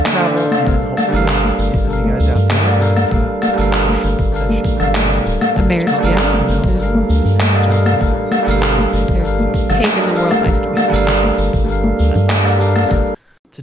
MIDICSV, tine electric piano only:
0, 0, Header, 1, 2, 480
1, 0, Start_track
1, 0, Key_signature, -2, "minor"
1, 0, Tempo, 612245
1, 521, Time_signature, 4, 2, 24, 8
1, 10306, End_track
2, 0, Start_track
2, 0, Title_t, "Tine electric piano"
2, 0, Program_c, 0, 4
2, 0, Control_c, 0, 64, 127
2, 0, Note_on_c, 0, 50, 73
2, 0, Note_on_c, 0, 62, 65
2, 0, Note_on_c, 0, 69, 68
2, 0, Note_on_c, 0, 72, 64
2, 0, Note_on_c, 0, 77, 76
2, 124, Note_off_c, 0, 50, 0
2, 132, Note_off_c, 0, 62, 0
2, 140, Note_off_c, 0, 69, 0
2, 145, Note_on_c, 0, 50, 73
2, 147, Note_off_c, 0, 72, 0
2, 153, Note_on_c, 0, 62, 61
2, 156, Note_off_c, 0, 77, 0
2, 161, Note_on_c, 0, 69, 60
2, 167, Note_on_c, 0, 72, 68
2, 176, Note_on_c, 0, 74, 78
2, 244, Note_off_c, 0, 50, 0
2, 248, Note_off_c, 0, 62, 0
2, 252, Note_off_c, 0, 69, 0
2, 255, Note_off_c, 0, 72, 0
2, 259, Note_off_c, 0, 74, 0
2, 262, Note_on_c, 0, 50, 75
2, 268, Note_on_c, 0, 62, 69
2, 277, Note_on_c, 0, 69, 68
2, 284, Note_on_c, 0, 72, 69
2, 293, Note_on_c, 0, 77, 81
2, 483, Note_off_c, 0, 50, 0
2, 486, Note_off_c, 0, 62, 0
2, 491, Note_off_c, 0, 69, 0
2, 494, Note_off_c, 0, 72, 0
2, 498, Note_off_c, 0, 77, 0
2, 501, Note_on_c, 0, 55, 74
2, 509, Note_on_c, 0, 62, 68
2, 517, Note_on_c, 0, 69, 67
2, 525, Note_on_c, 0, 70, 68
2, 531, Note_on_c, 0, 77, 81
2, 533, Control_c, 0, 64, 0
2, 673, Control_c, 0, 64, 127
2, 840, Note_off_c, 0, 55, 0
2, 848, Note_off_c, 0, 62, 0
2, 850, Note_on_c, 0, 55, 93
2, 852, Note_off_c, 0, 69, 0
2, 856, Note_off_c, 0, 70, 0
2, 859, Note_off_c, 0, 77, 0
2, 865, Note_on_c, 0, 62, 80
2, 880, Note_on_c, 0, 69, 84
2, 895, Note_on_c, 0, 70, 81
2, 913, Note_on_c, 0, 77, 100
2, 1436, Note_off_c, 0, 55, 0
2, 1443, Note_off_c, 0, 62, 0
2, 1450, Note_on_c, 0, 55, 70
2, 1451, Note_off_c, 0, 69, 0
2, 1459, Note_off_c, 0, 70, 0
2, 1466, Note_on_c, 0, 62, 64
2, 1468, Note_off_c, 0, 77, 0
2, 1481, Note_on_c, 0, 69, 69
2, 1495, Note_on_c, 0, 70, 67
2, 1512, Note_on_c, 0, 77, 80
2, 2043, Note_off_c, 0, 55, 0
2, 2051, Note_off_c, 0, 62, 0
2, 2059, Note_off_c, 0, 69, 0
2, 2066, Note_off_c, 0, 70, 0
2, 2068, Note_on_c, 0, 55, 73
2, 2074, Note_off_c, 0, 77, 0
2, 2075, Note_on_c, 0, 62, 62
2, 2083, Note_on_c, 0, 69, 62
2, 2091, Note_on_c, 0, 70, 68
2, 2098, Note_on_c, 0, 74, 74
2, 2165, Note_off_c, 0, 55, 0
2, 2169, Note_off_c, 0, 62, 0
2, 2173, Note_off_c, 0, 69, 0
2, 2177, Note_off_c, 0, 70, 0
2, 2180, Note_off_c, 0, 74, 0
2, 2187, Note_on_c, 0, 55, 73
2, 2195, Note_on_c, 0, 62, 70
2, 2204, Note_on_c, 0, 69, 67
2, 2212, Note_on_c, 0, 70, 65
2, 2218, Note_on_c, 0, 77, 80
2, 2406, Note_off_c, 0, 55, 0
2, 2410, Note_off_c, 0, 62, 0
2, 2414, Note_off_c, 0, 69, 0
2, 2418, Note_off_c, 0, 70, 0
2, 2421, Note_off_c, 0, 77, 0
2, 2431, Note_on_c, 0, 55, 68
2, 2439, Note_on_c, 0, 62, 67
2, 2444, Note_on_c, 0, 69, 65
2, 2453, Note_on_c, 0, 70, 69
2, 2461, Note_on_c, 0, 77, 79
2, 2764, Note_off_c, 0, 55, 0
2, 2773, Note_off_c, 0, 62, 0
2, 2774, Note_on_c, 0, 55, 88
2, 2775, Note_off_c, 0, 69, 0
2, 2780, Note_off_c, 0, 70, 0
2, 2784, Note_off_c, 0, 77, 0
2, 2789, Note_on_c, 0, 62, 78
2, 2805, Note_on_c, 0, 69, 80
2, 2819, Note_on_c, 0, 70, 83
2, 2834, Note_on_c, 0, 77, 95
2, 3358, Note_off_c, 0, 55, 0
2, 3366, Note_off_c, 0, 62, 0
2, 3374, Note_off_c, 0, 69, 0
2, 3381, Note_off_c, 0, 70, 0
2, 3388, Note_off_c, 0, 77, 0
2, 3388, Note_on_c, 0, 55, 73
2, 3396, Note_on_c, 0, 62, 65
2, 3404, Note_on_c, 0, 69, 63
2, 3412, Note_on_c, 0, 70, 65
2, 3418, Note_on_c, 0, 77, 79
2, 3726, Note_off_c, 0, 55, 0
2, 3735, Note_on_c, 0, 55, 69
2, 3736, Note_off_c, 0, 62, 0
2, 3740, Note_off_c, 0, 69, 0
2, 3744, Note_off_c, 0, 70, 0
2, 3747, Note_off_c, 0, 77, 0
2, 3750, Note_on_c, 0, 62, 63
2, 3765, Note_on_c, 0, 69, 63
2, 3782, Note_on_c, 0, 70, 62
2, 3797, Note_on_c, 0, 77, 78
2, 4319, Note_off_c, 0, 55, 0
2, 4326, Note_off_c, 0, 62, 0
2, 4334, Note_off_c, 0, 69, 0
2, 4342, Note_off_c, 0, 70, 0
2, 4348, Note_on_c, 0, 55, 73
2, 4349, Note_off_c, 0, 77, 0
2, 4356, Note_on_c, 0, 62, 63
2, 4364, Note_on_c, 0, 69, 67
2, 4370, Note_on_c, 0, 70, 62
2, 4371, Control_c, 0, 64, 0
2, 4379, Note_on_c, 0, 77, 76
2, 4488, Control_c, 0, 64, 127
2, 4683, Note_off_c, 0, 55, 0
2, 4691, Note_off_c, 0, 62, 0
2, 4693, Note_on_c, 0, 55, 87
2, 4695, Note_off_c, 0, 69, 0
2, 4698, Note_off_c, 0, 70, 0
2, 4703, Note_off_c, 0, 77, 0
2, 4708, Note_on_c, 0, 62, 82
2, 4724, Note_on_c, 0, 69, 80
2, 4740, Note_on_c, 0, 70, 86
2, 4755, Note_on_c, 0, 77, 100
2, 5278, Note_off_c, 0, 55, 0
2, 5285, Note_off_c, 0, 62, 0
2, 5291, Note_on_c, 0, 55, 73
2, 5293, Note_off_c, 0, 69, 0
2, 5301, Note_off_c, 0, 70, 0
2, 5306, Note_on_c, 0, 62, 65
2, 5309, Note_off_c, 0, 77, 0
2, 5323, Note_on_c, 0, 69, 68
2, 5338, Note_on_c, 0, 70, 67
2, 5353, Note_on_c, 0, 77, 81
2, 5883, Note_off_c, 0, 55, 0
2, 5891, Note_off_c, 0, 62, 0
2, 5900, Note_off_c, 0, 69, 0
2, 5905, Note_on_c, 0, 55, 72
2, 5907, Note_off_c, 0, 70, 0
2, 5913, Note_on_c, 0, 62, 64
2, 5915, Note_off_c, 0, 77, 0
2, 5920, Note_on_c, 0, 69, 63
2, 5928, Note_on_c, 0, 70, 67
2, 5935, Note_on_c, 0, 75, 74
2, 6003, Note_off_c, 0, 55, 0
2, 6007, Note_off_c, 0, 62, 0
2, 6011, Note_off_c, 0, 69, 0
2, 6015, Note_off_c, 0, 70, 0
2, 6019, Note_off_c, 0, 75, 0
2, 6022, Note_on_c, 0, 55, 74
2, 6030, Note_on_c, 0, 62, 66
2, 6038, Note_on_c, 0, 69, 67
2, 6045, Note_on_c, 0, 70, 70
2, 6054, Note_on_c, 0, 77, 88
2, 6243, Note_off_c, 0, 55, 0
2, 6247, Note_off_c, 0, 62, 0
2, 6251, Note_off_c, 0, 69, 0
2, 6255, Note_off_c, 0, 70, 0
2, 6259, Note_off_c, 0, 77, 0
2, 6263, Note_on_c, 0, 55, 75
2, 6270, Note_on_c, 0, 62, 67
2, 6278, Note_on_c, 0, 69, 62
2, 6286, Note_on_c, 0, 70, 64
2, 6294, Note_on_c, 0, 77, 79
2, 6598, Note_off_c, 0, 55, 0
2, 6608, Note_off_c, 0, 62, 0
2, 6608, Note_on_c, 0, 55, 88
2, 6612, Note_off_c, 0, 69, 0
2, 6616, Note_off_c, 0, 70, 0
2, 6620, Note_off_c, 0, 77, 0
2, 6623, Note_on_c, 0, 62, 81
2, 6640, Note_on_c, 0, 69, 85
2, 6654, Note_on_c, 0, 70, 83
2, 6670, Note_on_c, 0, 77, 105
2, 7195, Note_off_c, 0, 55, 0
2, 7203, Note_off_c, 0, 62, 0
2, 7207, Note_on_c, 0, 55, 71
2, 7211, Note_off_c, 0, 69, 0
2, 7218, Note_off_c, 0, 70, 0
2, 7222, Note_on_c, 0, 62, 63
2, 7226, Note_off_c, 0, 77, 0
2, 7238, Note_on_c, 0, 69, 64
2, 7256, Note_on_c, 0, 70, 68
2, 7270, Note_on_c, 0, 77, 78
2, 7802, Note_off_c, 0, 55, 0
2, 7809, Note_off_c, 0, 62, 0
2, 7817, Note_off_c, 0, 69, 0
2, 7825, Note_on_c, 0, 55, 71
2, 7826, Note_off_c, 0, 70, 0
2, 7833, Note_off_c, 0, 77, 0
2, 7833, Note_on_c, 0, 62, 65
2, 7839, Note_on_c, 0, 69, 66
2, 7849, Note_on_c, 0, 70, 68
2, 7856, Note_on_c, 0, 75, 77
2, 7924, Note_off_c, 0, 55, 0
2, 7928, Note_off_c, 0, 62, 0
2, 7931, Note_off_c, 0, 69, 0
2, 7936, Note_off_c, 0, 70, 0
2, 7939, Note_off_c, 0, 75, 0
2, 7945, Note_on_c, 0, 55, 77
2, 7954, Note_on_c, 0, 62, 69
2, 7960, Note_on_c, 0, 69, 70
2, 7968, Note_on_c, 0, 70, 70
2, 7972, Control_c, 0, 64, 0
2, 7975, Note_on_c, 0, 77, 87
2, 8103, Control_c, 0, 64, 127
2, 8165, Note_off_c, 0, 55, 0
2, 8169, Note_off_c, 0, 62, 0
2, 8172, Note_off_c, 0, 69, 0
2, 8176, Note_off_c, 0, 70, 0
2, 8180, Note_off_c, 0, 77, 0
2, 8183, Note_on_c, 0, 55, 75
2, 8190, Note_on_c, 0, 62, 69
2, 8199, Note_on_c, 0, 69, 65
2, 8207, Note_on_c, 0, 70, 70
2, 8215, Note_on_c, 0, 77, 80
2, 8520, Note_off_c, 0, 55, 0
2, 8528, Note_off_c, 0, 62, 0
2, 8530, Note_on_c, 0, 55, 86
2, 8533, Note_off_c, 0, 69, 0
2, 8537, Note_off_c, 0, 70, 0
2, 8541, Note_off_c, 0, 77, 0
2, 8544, Note_on_c, 0, 62, 90
2, 8562, Note_on_c, 0, 69, 85
2, 8576, Note_on_c, 0, 70, 89
2, 8591, Note_on_c, 0, 77, 102
2, 9116, Note_off_c, 0, 55, 0
2, 9123, Note_off_c, 0, 62, 0
2, 9128, Note_on_c, 0, 55, 73
2, 9132, Note_off_c, 0, 69, 0
2, 9139, Note_off_c, 0, 70, 0
2, 9144, Note_on_c, 0, 62, 65
2, 9147, Note_off_c, 0, 77, 0
2, 9159, Note_on_c, 0, 69, 67
2, 9174, Note_on_c, 0, 70, 65
2, 9191, Note_on_c, 0, 77, 76
2, 9722, Note_off_c, 0, 55, 0
2, 9730, Note_off_c, 0, 62, 0
2, 9738, Note_off_c, 0, 69, 0
2, 9745, Note_off_c, 0, 70, 0
2, 9746, Note_on_c, 0, 55, 72
2, 9753, Note_on_c, 0, 62, 68
2, 9754, Note_off_c, 0, 77, 0
2, 9760, Note_on_c, 0, 69, 69
2, 9769, Note_on_c, 0, 70, 68
2, 9777, Note_on_c, 0, 74, 78
2, 9844, Note_off_c, 0, 55, 0
2, 9848, Note_off_c, 0, 62, 0
2, 9851, Note_off_c, 0, 69, 0
2, 9856, Note_off_c, 0, 70, 0
2, 9860, Note_off_c, 0, 74, 0
2, 9864, Note_on_c, 0, 55, 78
2, 9871, Note_on_c, 0, 62, 76
2, 9879, Note_on_c, 0, 69, 72
2, 9886, Note_on_c, 0, 70, 70
2, 9895, Note_on_c, 0, 77, 89
2, 10084, Note_off_c, 0, 55, 0
2, 10088, Note_off_c, 0, 62, 0
2, 10092, Note_off_c, 0, 69, 0
2, 10095, Note_off_c, 0, 70, 0
2, 10100, Note_off_c, 0, 77, 0
2, 10103, Note_on_c, 0, 55, 74
2, 10112, Note_on_c, 0, 62, 65
2, 10118, Note_on_c, 0, 69, 69
2, 10127, Note_on_c, 0, 70, 67
2, 10134, Note_on_c, 0, 77, 79
2, 10306, Note_off_c, 0, 55, 0
2, 10306, Note_off_c, 0, 62, 0
2, 10306, Note_off_c, 0, 69, 0
2, 10306, Note_off_c, 0, 70, 0
2, 10306, Note_off_c, 0, 77, 0
2, 10306, End_track
0, 0, End_of_file